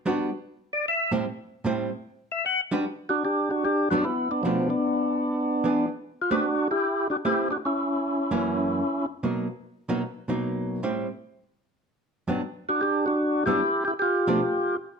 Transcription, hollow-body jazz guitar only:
0.06 0.29 G3 medium
0.06 0.29 B3 medium
0.06 0.29 D4 medium
0.06 0.30 F#4 medium
1.12 1.24 A2 medium
1.12 1.24 G3 medium
1.12 1.24 C4 medium
1.12 1.25 E4 medium
1.65 1.88 A2 medium
1.65 1.89 G3 medium
1.65 1.89 C4 medium
1.65 1.89 E4 medium
2.72 2.84 G3 medium
2.72 2.84 D4 medium
2.72 2.84 F#4 medium
2.72 2.84 B4 medium
3.91 4.03 G2 medium
3.91 4.04 F#3 medium
3.91 4.04 B3 medium
3.91 4.04 D4 medium
4.45 4.68 B2 soft
4.45 4.68 F3 medium
4.45 4.68 A3 medium
4.45 4.68 D4 medium
5.64 5.87 E3 medium
5.64 5.88 B3 medium
5.64 5.88 D4 medium
5.64 5.88 G#4 medium
6.31 6.43 A3 medium
6.31 6.43 C4 medium
6.31 6.43 G4 medium
6.31 6.44 B4 medium
7.25 7.48 A3 medium
7.25 7.48 C4 medium
7.25 7.48 G4 medium
7.25 7.48 B4 medium
8.31 8.81 F#2 medium
8.31 8.81 E3 medium
8.31 8.81 A#3 medium
8.31 8.82 C#4 medium
9.23 9.46 B2 soft
9.23 9.46 F#3 soft
9.23 9.47 A#3 soft
9.23 9.47 D#4 soft
9.89 10.01 B2 medium
9.89 10.02 F#3 medium
9.89 10.02 A#3 medium
9.89 10.02 D#4 medium
10.28 10.79 B2 medium
10.28 10.80 F#3 medium
10.28 10.80 A#3 medium
10.28 10.80 D#4 medium
10.83 11.06 A2 medium
10.83 11.06 G3 medium
10.83 11.06 C4 medium
10.83 11.06 E4 medium
12.28 12.40 G2 medium
12.28 12.40 F#3 medium
12.28 12.41 B3 medium
12.28 12.41 D4 medium
13.46 13.59 G2 medium
13.46 13.59 F#3 medium
13.46 13.60 B3 medium
13.46 13.60 D4 medium
14.27 14.39 B2 medium
14.27 14.40 F3 medium
14.27 14.40 A3 medium
14.27 14.40 D4 medium

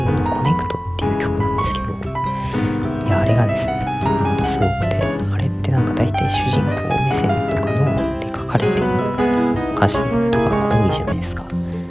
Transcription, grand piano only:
0.00 0.41 G#5 medium
0.06 0.61 G#2 medium
0.06 0.61 D#3 medium
0.06 0.61 B3 medium
0.26 0.44 A#5 medium
0.45 0.98 B5 loud
1.01 1.56 C#3 medium
1.01 1.56 E3 medium
1.01 1.56 G#3 medium
1.01 1.55 G#5 medium
1.40 1.58 B5 medium
1.58 2.11 C#6 loud
2.15 2.68 B5 medium
2.53 4.01 G#2 medium
2.53 4.01 D#3 medium
2.53 4.02 B3 medium
3.11 3.29 E5 medium
3.28 3.47 D#5 medium
3.49 3.67 E5 medium
3.68 3.86 F#5 loud
3.87 4.05 G#5 medium
4.05 4.59 C#3 medium
4.05 4.60 E3 medium
4.05 4.60 G#3 medium
4.05 4.24 A#5 loud
4.25 4.43 G#5 loud
4.44 4.62 F#5 medium
4.62 4.81 F5 loud
4.82 5.00 E5 medium
5.01 5.18 C#3 medium
5.01 5.18 E3 soft
5.01 5.18 G#3 medium
5.01 5.12 C#5 medium
5.76 6.02 G#2 medium
5.76 6.02 D#3 medium
5.76 6.02 B3 medium
6.14 6.33 G5 loud
6.34 6.52 G#5 loud
6.52 6.69 G#2 soft
6.52 6.70 D#3 soft
6.52 6.70 B3 medium
6.52 6.71 B4 medium
6.67 6.70 D5 medium
6.67 6.90 D#5 medium
6.91 7.09 G#5 loud
7.10 7.84 C#3 medium
7.10 7.85 E3 medium
7.10 7.85 G#3 medium
7.10 7.28 F#5 medium
7.29 7.47 F5 medium
7.48 7.66 E5 medium
7.67 7.85 D#5 medium
7.86 8.02 C#3 soft
7.86 8.03 E3 soft
7.86 8.03 G#3 medium
7.86 8.21 E5 medium
8.62 8.77 G#3 medium
8.62 8.77 G#4 loud
8.62 8.77 G#5 medium
8.81 9.12 B3 medium
8.81 9.12 B4 medium
8.81 9.12 B5 medium
9.18 9.49 G#3 medium
9.18 9.49 G#4 loud
9.18 9.50 G#5 medium
9.56 9.87 D#4 medium
9.56 9.87 D#5 medium
9.56 9.87 D#6 medium
9.94 10.25 C#4 medium
9.94 10.25 C#5 medium
9.94 10.25 C#6 medium
10.32 10.48 G#4 medium
10.32 10.48 G#5 medium
10.32 10.48 G#6 medium
10.52 10.67 C#4 medium
10.52 10.67 C#5 medium
10.52 10.67 C#6 medium
10.70 11.01 G#4 medium
10.70 11.01 G#5 medium
10.70 11.01 G#6 medium
11.07 11.12 C#4 medium
11.07 11.12 C#5 medium
11.07 11.12 C#6 medium

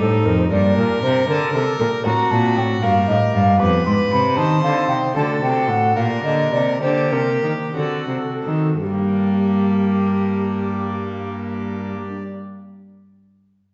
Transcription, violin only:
0.00 0.50 D#4 medium
0.52 2.03 A#4 loud
2.06 2.84 F#4 loud
2.83 3.59 A#4 medium
3.60 4.36 B4 loud
4.38 5.14 C5 loud
5.16 5.98 A4 medium
5.97 6.82 A#4 medium
6.83 7.74 G4 medium
7.76 8.26 F#4 medium
8.81 11.96 A#3 medium

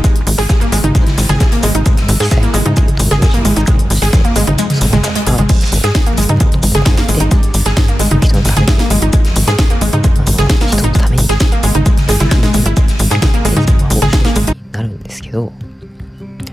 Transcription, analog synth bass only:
0.27 0.36 G#1 loud
0.38 0.47 G#1 medium
0.72 0.81 G#1 medium
0.84 0.92 G#1 medium
1.18 1.27 G#1 medium
1.29 1.38 G#1 medium
1.63 1.72 G#1 medium
1.75 1.83 G#1 medium
2.09 2.18 G#1 loud
2.20 2.29 G#2 medium
2.54 2.63 G#1 medium
2.66 2.74 G#2 medium
3.00 3.09 G#1 medium
3.11 3.20 G#1 medium
3.45 3.54 G#1 loud
3.56 3.65 G#1 medium
3.90 3.99 G#1 loud
4.02 4.11 G#1 medium
4.36 4.45 G#1 medium
4.47 4.56 G#1 medium
4.81 4.90 G#1 medium
4.93 5.02 G#1 medium
5.27 5.36 G#1 loud
5.38 5.47 G#1 medium
5.72 5.81 G#1 medium
5.84 5.93 G#2 medium
6.18 6.27 G#1 medium
6.29 6.38 G#2 medium
6.63 6.72 G#1 medium
6.75 6.83 G#1 medium
7.09 7.18 G#1 loud
7.20 7.29 G#1 medium
7.54 7.63 G#1 medium
7.66 7.74 G#1 medium
8.00 8.09 G#1 loud
8.11 8.20 G#1 medium
8.45 8.54 G#1 medium
8.57 8.65 G#1 medium
8.90 8.99 G#1 loud
9.02 9.11 G#1 medium
9.36 9.45 G#1 loud
9.48 9.56 G#2 medium
9.81 9.90 G#1 loud
9.93 10.02 G#2 medium
10.27 10.36 G#1 loud
10.39 10.47 G#1 medium
10.72 10.81 G#1 loud
10.84 10.93 G#1 medium
11.18 11.27 G#1 medium
11.30 11.38 G#1 medium
11.63 11.72 G#1 medium
11.75 11.84 G#1 medium
12.09 12.18 G#1 medium
12.20 12.29 G#1 medium
12.54 12.63 G#1 loud
12.66 12.74 G#1 medium
13.00 13.09 G#1 medium
13.11 13.20 G#2 medium
13.45 13.54 G#1 medium
13.57 13.65 G#2 medium
13.90 13.99 G#1 loud
14.02 14.11 G#1 medium
14.36 14.45 G#1 loud
14.48 14.53 G#1 medium

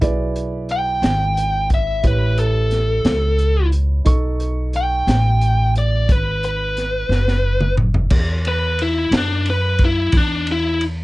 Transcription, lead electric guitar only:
0.72 1.68 G5 medium
1.74 2.05 E5 medium
2.07 2.38 B4 medium
2.39 3.69 A4 medium
4.76 5.73 G5 medium
5.78 6.09 D5 medium
6.12 6.43 B4 medium
6.45 7.74 B4 medium
8.48 8.79 B4 loud
8.82 9.13 E4 medium
9.17 9.47 D4 medium
9.50 9.80 B4 medium
9.85 10.15 E4 medium
10.17 10.48 D4 medium
10.52 10.82 E4 medium

